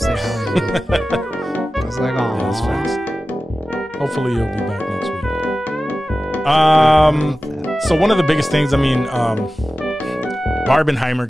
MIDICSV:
0, 0, Header, 1, 7, 480
1, 0, Start_track
1, 0, Tempo, 434468
1, 11, Time_signature, 2, 2, 24, 8
1, 11926, End_track
2, 0, Start_track
2, 0, Title_t, "Flugelhorn"
2, 0, Program_c, 0, 56
2, 41, Note_on_c, 0, 76, 107
2, 162, Note_on_c, 0, 74, 88
2, 179, Note_off_c, 0, 76, 0
2, 400, Note_on_c, 0, 73, 87
2, 417, Note_off_c, 0, 74, 0
2, 506, Note_on_c, 0, 71, 102
2, 522, Note_off_c, 0, 73, 0
2, 631, Note_on_c, 0, 70, 85
2, 648, Note_off_c, 0, 71, 0
2, 865, Note_off_c, 0, 70, 0
2, 984, Note_on_c, 0, 74, 94
2, 1115, Note_on_c, 0, 73, 78
2, 1131, Note_off_c, 0, 74, 0
2, 1349, Note_on_c, 0, 71, 78
2, 1366, Note_off_c, 0, 73, 0
2, 1446, Note_on_c, 0, 70, 83
2, 1463, Note_off_c, 0, 71, 0
2, 1575, Note_on_c, 0, 66, 77
2, 1591, Note_off_c, 0, 70, 0
2, 1818, Note_off_c, 0, 66, 0
2, 1923, Note_on_c, 0, 73, 108
2, 1982, Note_off_c, 0, 73, 0
2, 2075, Note_on_c, 0, 71, 72
2, 2289, Note_off_c, 0, 71, 0
2, 2295, Note_on_c, 0, 70, 84
2, 2556, Note_on_c, 0, 67, 72
2, 2572, Note_off_c, 0, 70, 0
2, 2649, Note_on_c, 0, 66, 78
2, 2665, Note_off_c, 0, 67, 0
2, 2773, Note_on_c, 0, 67, 69
2, 2789, Note_off_c, 0, 66, 0
2, 2889, Note_off_c, 0, 67, 0
2, 2896, Note_on_c, 0, 67, 95
2, 3574, Note_off_c, 0, 67, 0
2, 4065, Note_on_c, 0, 70, 83
2, 4290, Note_off_c, 0, 70, 0
2, 4297, Note_on_c, 0, 70, 80
2, 4419, Note_off_c, 0, 70, 0
2, 4419, Note_on_c, 0, 71, 80
2, 4805, Note_on_c, 0, 67, 77
2, 4821, Note_off_c, 0, 71, 0
2, 5185, Note_on_c, 0, 70, 78
2, 5202, Note_off_c, 0, 67, 0
2, 5290, Note_on_c, 0, 73, 93
2, 5306, Note_off_c, 0, 70, 0
2, 5771, Note_off_c, 0, 73, 0
2, 5777, Note_on_c, 0, 71, 95
2, 6279, Note_on_c, 0, 73, 82
2, 6296, Note_off_c, 0, 71, 0
2, 6727, Note_on_c, 0, 71, 87
2, 6743, Note_off_c, 0, 73, 0
2, 7247, Note_on_c, 0, 67, 83
2, 7263, Note_off_c, 0, 71, 0
2, 7740, Note_on_c, 0, 64, 66
2, 7757, Note_off_c, 0, 67, 0
2, 7962, Note_off_c, 0, 64, 0
2, 8476, Note_on_c, 0, 76, 101
2, 8694, Note_on_c, 0, 74, 93
2, 8711, Note_off_c, 0, 76, 0
2, 8918, Note_off_c, 0, 74, 0
2, 8923, Note_on_c, 0, 73, 103
2, 9359, Note_off_c, 0, 73, 0
2, 9405, Note_on_c, 0, 71, 82
2, 9617, Note_off_c, 0, 71, 0
2, 9635, Note_on_c, 0, 73, 92
2, 10090, Note_on_c, 0, 71, 74
2, 10106, Note_off_c, 0, 73, 0
2, 10334, Note_off_c, 0, 71, 0
2, 10826, Note_on_c, 0, 74, 98
2, 11044, Note_on_c, 0, 73, 84
2, 11061, Note_off_c, 0, 74, 0
2, 11313, Note_on_c, 0, 78, 97
2, 11330, Note_off_c, 0, 73, 0
2, 11789, Note_on_c, 0, 76, 104
2, 11805, Note_off_c, 0, 78, 0
2, 11926, Note_off_c, 0, 76, 0
2, 11926, End_track
3, 0, Start_track
3, 0, Title_t, "Clarinet"
3, 0, Program_c, 1, 71
3, 0, Note_on_c, 1, 73, 86
3, 141, Note_on_c, 1, 71, 74
3, 158, Note_off_c, 1, 73, 0
3, 378, Note_on_c, 1, 70, 74
3, 394, Note_off_c, 1, 71, 0
3, 527, Note_on_c, 1, 66, 69
3, 543, Note_off_c, 1, 70, 0
3, 665, Note_off_c, 1, 66, 0
3, 665, Note_on_c, 1, 66, 69
3, 883, Note_off_c, 1, 66, 0
3, 1001, Note_on_c, 1, 70, 74
3, 1136, Note_off_c, 1, 70, 0
3, 1136, Note_on_c, 1, 70, 67
3, 1396, Note_on_c, 1, 67, 61
3, 1412, Note_off_c, 1, 70, 0
3, 1485, Note_on_c, 1, 66, 71
3, 1502, Note_off_c, 1, 67, 0
3, 1628, Note_on_c, 1, 62, 65
3, 1644, Note_off_c, 1, 66, 0
3, 1845, Note_off_c, 1, 62, 0
3, 1989, Note_on_c, 1, 67, 73
3, 2034, Note_off_c, 1, 67, 0
3, 2122, Note_on_c, 1, 67, 66
3, 2316, Note_off_c, 1, 67, 0
3, 2322, Note_on_c, 1, 66, 72
3, 2570, Note_on_c, 1, 64, 56
3, 2587, Note_off_c, 1, 66, 0
3, 2682, Note_on_c, 1, 62, 67
3, 2699, Note_off_c, 1, 64, 0
3, 2820, Note_on_c, 1, 64, 65
3, 2836, Note_off_c, 1, 62, 0
3, 2917, Note_off_c, 1, 64, 0
3, 2942, Note_on_c, 1, 64, 73
3, 3598, Note_off_c, 1, 64, 0
3, 11926, End_track
4, 0, Start_track
4, 0, Title_t, "Euphonium"
4, 0, Program_c, 2, 58
4, 286, Note_on_c, 2, 58, 57
4, 375, Note_off_c, 2, 58, 0
4, 776, Note_on_c, 2, 58, 57
4, 864, Note_off_c, 2, 58, 0
4, 1214, Note_on_c, 2, 58, 74
4, 1311, Note_off_c, 2, 58, 0
4, 1723, Note_on_c, 2, 58, 62
4, 1814, Note_off_c, 2, 58, 0
4, 2188, Note_on_c, 2, 59, 68
4, 2283, Note_off_c, 2, 59, 0
4, 2670, Note_on_c, 2, 59, 61
4, 2764, Note_off_c, 2, 59, 0
4, 3120, Note_on_c, 2, 59, 64
4, 3220, Note_off_c, 2, 59, 0
4, 3621, Note_on_c, 2, 59, 56
4, 3717, Note_off_c, 2, 59, 0
4, 4102, Note_on_c, 2, 59, 55
4, 4198, Note_off_c, 2, 59, 0
4, 4548, Note_on_c, 2, 59, 52
4, 4651, Note_off_c, 2, 59, 0
4, 5060, Note_on_c, 2, 59, 68
4, 5157, Note_off_c, 2, 59, 0
4, 5526, Note_on_c, 2, 59, 53
4, 5626, Note_off_c, 2, 59, 0
4, 6007, Note_on_c, 2, 59, 66
4, 6107, Note_off_c, 2, 59, 0
4, 6478, Note_on_c, 2, 59, 59
4, 6579, Note_off_c, 2, 59, 0
4, 6969, Note_on_c, 2, 59, 60
4, 7068, Note_off_c, 2, 59, 0
4, 7446, Note_on_c, 2, 59, 47
4, 7545, Note_off_c, 2, 59, 0
4, 7940, Note_on_c, 2, 59, 60
4, 8037, Note_off_c, 2, 59, 0
4, 8430, Note_on_c, 2, 59, 57
4, 8525, Note_off_c, 2, 59, 0
4, 8935, Note_on_c, 2, 59, 61
4, 9024, Note_off_c, 2, 59, 0
4, 9405, Note_on_c, 2, 59, 69
4, 9496, Note_off_c, 2, 59, 0
4, 9883, Note_on_c, 2, 59, 64
4, 9974, Note_off_c, 2, 59, 0
4, 10346, Note_on_c, 2, 59, 63
4, 10440, Note_off_c, 2, 59, 0
4, 10842, Note_on_c, 2, 59, 54
4, 10932, Note_off_c, 2, 59, 0
4, 11316, Note_on_c, 2, 59, 50
4, 11407, Note_off_c, 2, 59, 0
4, 11788, Note_on_c, 2, 59, 57
4, 11880, Note_off_c, 2, 59, 0
4, 11926, End_track
5, 0, Start_track
5, 0, Title_t, "Euphonium"
5, 0, Program_c, 3, 58
5, 282, Note_on_c, 3, 54, 49
5, 372, Note_off_c, 3, 54, 0
5, 745, Note_on_c, 3, 54, 61
5, 839, Note_off_c, 3, 54, 0
5, 1243, Note_on_c, 3, 54, 57
5, 1334, Note_off_c, 3, 54, 0
5, 1718, Note_on_c, 3, 54, 68
5, 1810, Note_off_c, 3, 54, 0
5, 2182, Note_on_c, 3, 55, 64
5, 2278, Note_off_c, 3, 55, 0
5, 2683, Note_on_c, 3, 55, 55
5, 2774, Note_off_c, 3, 55, 0
5, 3154, Note_on_c, 3, 55, 52
5, 3247, Note_off_c, 3, 55, 0
5, 3621, Note_on_c, 3, 55, 46
5, 3717, Note_off_c, 3, 55, 0
5, 4127, Note_on_c, 3, 55, 54
5, 4218, Note_off_c, 3, 55, 0
5, 4587, Note_on_c, 3, 55, 56
5, 4682, Note_off_c, 3, 55, 0
5, 5069, Note_on_c, 3, 55, 58
5, 5164, Note_off_c, 3, 55, 0
5, 5539, Note_on_c, 3, 55, 55
5, 5636, Note_off_c, 3, 55, 0
5, 6025, Note_on_c, 3, 55, 61
5, 6120, Note_off_c, 3, 55, 0
5, 6510, Note_on_c, 3, 55, 54
5, 6605, Note_off_c, 3, 55, 0
5, 6989, Note_on_c, 3, 55, 50
5, 7084, Note_off_c, 3, 55, 0
5, 7461, Note_on_c, 3, 55, 44
5, 7558, Note_off_c, 3, 55, 0
5, 7939, Note_on_c, 3, 55, 44
5, 8036, Note_off_c, 3, 55, 0
5, 8435, Note_on_c, 3, 55, 54
5, 8528, Note_off_c, 3, 55, 0
5, 8910, Note_on_c, 3, 55, 64
5, 9004, Note_off_c, 3, 55, 0
5, 9409, Note_on_c, 3, 55, 60
5, 9499, Note_off_c, 3, 55, 0
5, 9890, Note_on_c, 3, 55, 60
5, 9980, Note_off_c, 3, 55, 0
5, 10353, Note_on_c, 3, 55, 49
5, 10445, Note_off_c, 3, 55, 0
5, 10849, Note_on_c, 3, 55, 51
5, 10938, Note_off_c, 3, 55, 0
5, 11302, Note_on_c, 3, 55, 48
5, 11396, Note_off_c, 3, 55, 0
5, 11768, Note_on_c, 3, 55, 50
5, 11864, Note_off_c, 3, 55, 0
5, 11926, End_track
6, 0, Start_track
6, 0, Title_t, "Tuba"
6, 0, Program_c, 4, 58
6, 1, Note_on_c, 4, 30, 89
6, 136, Note_off_c, 4, 30, 0
6, 489, Note_on_c, 4, 37, 82
6, 755, Note_off_c, 4, 37, 0
6, 967, Note_on_c, 4, 30, 89
6, 1102, Note_off_c, 4, 30, 0
6, 1429, Note_on_c, 4, 30, 86
6, 1701, Note_off_c, 4, 30, 0
6, 1942, Note_on_c, 4, 28, 78
6, 2073, Note_off_c, 4, 28, 0
6, 2395, Note_on_c, 4, 35, 90
6, 2666, Note_off_c, 4, 35, 0
6, 2893, Note_on_c, 4, 28, 89
6, 3027, Note_off_c, 4, 28, 0
6, 3388, Note_on_c, 4, 30, 65
6, 3601, Note_off_c, 4, 30, 0
6, 3628, Note_on_c, 4, 28, 70
6, 3841, Note_off_c, 4, 28, 0
6, 3872, Note_on_c, 4, 28, 74
6, 4133, Note_off_c, 4, 28, 0
6, 4342, Note_on_c, 4, 30, 80
6, 4606, Note_off_c, 4, 30, 0
6, 4826, Note_on_c, 4, 31, 77
6, 5089, Note_off_c, 4, 31, 0
6, 5297, Note_on_c, 4, 30, 88
6, 5563, Note_off_c, 4, 30, 0
6, 5774, Note_on_c, 4, 28, 75
6, 6041, Note_off_c, 4, 28, 0
6, 6263, Note_on_c, 4, 38, 80
6, 6527, Note_off_c, 4, 38, 0
6, 6718, Note_on_c, 4, 31, 80
6, 6989, Note_off_c, 4, 31, 0
6, 7203, Note_on_c, 4, 30, 67
6, 7428, Note_off_c, 4, 30, 0
6, 7449, Note_on_c, 4, 28, 70
6, 7672, Note_off_c, 4, 28, 0
6, 7693, Note_on_c, 4, 28, 73
6, 7960, Note_off_c, 4, 28, 0
6, 8192, Note_on_c, 4, 38, 75
6, 8453, Note_off_c, 4, 38, 0
6, 8647, Note_on_c, 4, 31, 77
6, 8915, Note_off_c, 4, 31, 0
6, 9134, Note_on_c, 4, 29, 79
6, 9400, Note_off_c, 4, 29, 0
6, 9623, Note_on_c, 4, 28, 87
6, 9886, Note_off_c, 4, 28, 0
6, 10113, Note_on_c, 4, 35, 91
6, 10372, Note_off_c, 4, 35, 0
6, 10602, Note_on_c, 4, 28, 80
6, 10858, Note_off_c, 4, 28, 0
6, 11064, Note_on_c, 4, 35, 83
6, 11324, Note_off_c, 4, 35, 0
6, 11532, Note_on_c, 4, 28, 90
6, 11795, Note_off_c, 4, 28, 0
6, 11926, End_track
7, 0, Start_track
7, 0, Title_t, "Davul"
7, 20, Note_on_c, 9, 43, 88
7, 130, Note_off_c, 9, 43, 0
7, 176, Note_on_c, 9, 37, 24
7, 265, Note_off_c, 9, 37, 0
7, 265, Note_on_c, 9, 37, 61
7, 376, Note_off_c, 9, 37, 0
7, 400, Note_on_c, 9, 37, 27
7, 510, Note_off_c, 9, 37, 0
7, 522, Note_on_c, 9, 37, 64
7, 633, Note_off_c, 9, 37, 0
7, 757, Note_on_c, 9, 37, 69
7, 867, Note_off_c, 9, 37, 0
7, 985, Note_on_c, 9, 43, 82
7, 1096, Note_off_c, 9, 43, 0
7, 1124, Note_on_c, 9, 37, 27
7, 1220, Note_off_c, 9, 37, 0
7, 1220, Note_on_c, 9, 37, 66
7, 1331, Note_off_c, 9, 37, 0
7, 1361, Note_on_c, 9, 37, 24
7, 1472, Note_off_c, 9, 37, 0
7, 1472, Note_on_c, 9, 37, 58
7, 1582, Note_off_c, 9, 37, 0
7, 1713, Note_on_c, 9, 37, 67
7, 1823, Note_off_c, 9, 37, 0
7, 1950, Note_on_c, 9, 43, 74
7, 2060, Note_off_c, 9, 43, 0
7, 2077, Note_on_c, 9, 37, 25
7, 2180, Note_off_c, 9, 37, 0
7, 2180, Note_on_c, 9, 37, 62
7, 2291, Note_off_c, 9, 37, 0
7, 2301, Note_on_c, 9, 37, 22
7, 2412, Note_off_c, 9, 37, 0
7, 2415, Note_on_c, 9, 37, 62
7, 2526, Note_off_c, 9, 37, 0
7, 2651, Note_on_c, 9, 37, 65
7, 2762, Note_off_c, 9, 37, 0
7, 2898, Note_on_c, 9, 43, 83
7, 3008, Note_off_c, 9, 43, 0
7, 3034, Note_on_c, 9, 37, 27
7, 3144, Note_off_c, 9, 37, 0
7, 3147, Note_on_c, 9, 37, 69
7, 3258, Note_off_c, 9, 37, 0
7, 3393, Note_on_c, 9, 37, 69
7, 3504, Note_off_c, 9, 37, 0
7, 3636, Note_on_c, 9, 37, 60
7, 3746, Note_off_c, 9, 37, 0
7, 3760, Note_on_c, 9, 37, 27
7, 3867, Note_on_c, 9, 43, 67
7, 3871, Note_off_c, 9, 37, 0
7, 3977, Note_off_c, 9, 43, 0
7, 4007, Note_on_c, 9, 37, 22
7, 4117, Note_off_c, 9, 37, 0
7, 4118, Note_on_c, 9, 37, 57
7, 4228, Note_off_c, 9, 37, 0
7, 4351, Note_on_c, 9, 37, 56
7, 4461, Note_off_c, 9, 37, 0
7, 4482, Note_on_c, 9, 37, 20
7, 4591, Note_off_c, 9, 37, 0
7, 4591, Note_on_c, 9, 37, 55
7, 4702, Note_off_c, 9, 37, 0
7, 4828, Note_on_c, 9, 43, 74
7, 4938, Note_off_c, 9, 43, 0
7, 4954, Note_on_c, 9, 37, 23
7, 5064, Note_off_c, 9, 37, 0
7, 5064, Note_on_c, 9, 37, 56
7, 5175, Note_off_c, 9, 37, 0
7, 5306, Note_on_c, 9, 37, 59
7, 5417, Note_off_c, 9, 37, 0
7, 5436, Note_on_c, 9, 37, 20
7, 5543, Note_off_c, 9, 37, 0
7, 5543, Note_on_c, 9, 37, 55
7, 5654, Note_off_c, 9, 37, 0
7, 5777, Note_on_c, 9, 43, 76
7, 5887, Note_off_c, 9, 43, 0
7, 5909, Note_on_c, 9, 37, 28
7, 6003, Note_off_c, 9, 37, 0
7, 6003, Note_on_c, 9, 37, 54
7, 6114, Note_off_c, 9, 37, 0
7, 6262, Note_on_c, 9, 37, 70
7, 6372, Note_off_c, 9, 37, 0
7, 6392, Note_on_c, 9, 37, 22
7, 6502, Note_off_c, 9, 37, 0
7, 6517, Note_on_c, 9, 37, 58
7, 6627, Note_off_c, 9, 37, 0
7, 6740, Note_on_c, 9, 43, 82
7, 6850, Note_off_c, 9, 43, 0
7, 6889, Note_on_c, 9, 37, 27
7, 6999, Note_off_c, 9, 37, 0
7, 7005, Note_on_c, 9, 37, 73
7, 7116, Note_off_c, 9, 37, 0
7, 7130, Note_on_c, 9, 37, 24
7, 7238, Note_off_c, 9, 37, 0
7, 7238, Note_on_c, 9, 37, 72
7, 7349, Note_off_c, 9, 37, 0
7, 7364, Note_on_c, 9, 37, 22
7, 7457, Note_off_c, 9, 37, 0
7, 7457, Note_on_c, 9, 37, 67
7, 7567, Note_off_c, 9, 37, 0
7, 7701, Note_on_c, 9, 43, 75
7, 7811, Note_off_c, 9, 43, 0
7, 7851, Note_on_c, 9, 37, 26
7, 7961, Note_off_c, 9, 37, 0
7, 7964, Note_on_c, 9, 37, 62
7, 8075, Note_off_c, 9, 37, 0
7, 8206, Note_on_c, 9, 37, 61
7, 8316, Note_off_c, 9, 37, 0
7, 8328, Note_on_c, 9, 37, 23
7, 8438, Note_off_c, 9, 37, 0
7, 8444, Note_on_c, 9, 37, 54
7, 8554, Note_off_c, 9, 37, 0
7, 8672, Note_on_c, 9, 43, 76
7, 8782, Note_off_c, 9, 43, 0
7, 8809, Note_on_c, 9, 37, 27
7, 8901, Note_off_c, 9, 37, 0
7, 8901, Note_on_c, 9, 37, 62
7, 9012, Note_off_c, 9, 37, 0
7, 9151, Note_on_c, 9, 37, 61
7, 9262, Note_off_c, 9, 37, 0
7, 9280, Note_on_c, 9, 37, 22
7, 9390, Note_off_c, 9, 37, 0
7, 9399, Note_on_c, 9, 37, 61
7, 9509, Note_off_c, 9, 37, 0
7, 9640, Note_on_c, 9, 43, 77
7, 9750, Note_off_c, 9, 43, 0
7, 9770, Note_on_c, 9, 37, 24
7, 9880, Note_off_c, 9, 37, 0
7, 9884, Note_on_c, 9, 37, 61
7, 9995, Note_off_c, 9, 37, 0
7, 10118, Note_on_c, 9, 37, 60
7, 10229, Note_off_c, 9, 37, 0
7, 10265, Note_on_c, 9, 37, 22
7, 10355, Note_off_c, 9, 37, 0
7, 10355, Note_on_c, 9, 37, 59
7, 10466, Note_off_c, 9, 37, 0
7, 10590, Note_on_c, 9, 43, 79
7, 10700, Note_off_c, 9, 43, 0
7, 10710, Note_on_c, 9, 37, 25
7, 10807, Note_off_c, 9, 37, 0
7, 10807, Note_on_c, 9, 37, 57
7, 10918, Note_off_c, 9, 37, 0
7, 10945, Note_on_c, 9, 37, 22
7, 11051, Note_off_c, 9, 37, 0
7, 11051, Note_on_c, 9, 37, 67
7, 11161, Note_off_c, 9, 37, 0
7, 11190, Note_on_c, 9, 37, 23
7, 11300, Note_off_c, 9, 37, 0
7, 11305, Note_on_c, 9, 37, 63
7, 11415, Note_off_c, 9, 37, 0
7, 11424, Note_on_c, 9, 37, 26
7, 11535, Note_off_c, 9, 37, 0
7, 11558, Note_on_c, 9, 43, 81
7, 11668, Note_off_c, 9, 43, 0
7, 11677, Note_on_c, 9, 37, 26
7, 11780, Note_off_c, 9, 37, 0
7, 11780, Note_on_c, 9, 37, 70
7, 11891, Note_off_c, 9, 37, 0
7, 11926, End_track
0, 0, End_of_file